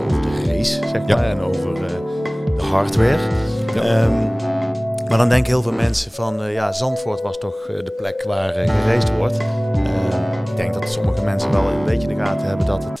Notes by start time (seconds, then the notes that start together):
0.06 D3 A3, closed hi-hat
0.10 D2 D3 F#3 C4 E4, kick
0.15 E4 F#4
0.45 D5, kick, closed hi-hat
0.83 E5, cross-stick, closed hi-hat
1.17 C5, kick, closed hi-hat
1.48 A#4
1.54 B4, closed hi-hat
1.76 cross-stick
1.89 A4, closed hi-hat
2.25 cross-stick, closed hi-hat
2.47 kick
2.60 G2, closed hi-hat
2.93 A2 C3 A3 C4 F#4, kick, closed hi-hat
2.98 F#3 C4 B4
3.05 F#4
3.31 kick, closed hi-hat
3.56 C5
3.68 cross-stick, closed hi-hat
4.03 G2 E5, kick, closed hi-hat
4.40 F#2 E5, closed hi-hat
4.62 cross-stick
4.75 closed hi-hat
5.11 cross-stick, closed hi-hat
5.33 kick
5.46 closed hi-hat
5.69 C2
5.82 kick, snare
6.14 C#5
6.19 D5
6.55 E5
6.91 B4
7.97 C5
8.32 D5
8.62 A2 A3
8.67 A2 C3 A3 C4 F#4 B4, kick, closed hi-hat, crash
8.74 B4
9.03 kick, closed hi-hat
9.40 E5, cross-stick, closed hi-hat
9.74 G2, kick, closed hi-hat
10.06 D#5
10.11 F#2 E5, closed hi-hat
10.33 cross-stick
10.42 C#5
10.46 D5, closed hi-hat
10.82 C5, cross-stick, closed hi-hat
11.04 kick
11.13 E5, closed hi-hat
11.18 D5
11.40 C2
11.48 D3 A3
11.53 D2 D3 F#3 C4 E4, kick, closed hi-hat
11.57 E4 F#4
11.88 kick, closed hi-hat
12.26 E5, cross-stick, closed hi-hat
12.60 kick, closed hi-hat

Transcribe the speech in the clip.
over de race, zeg maar, en over uh, de hardware. Ja. Um, maar dan denken heel veel mensen van, uh, ja, Zandvoort was toch uh, de plek waar uh, geraced wordt. ik denk dat sommige mensen wel een beetje in de gaten hebben dat het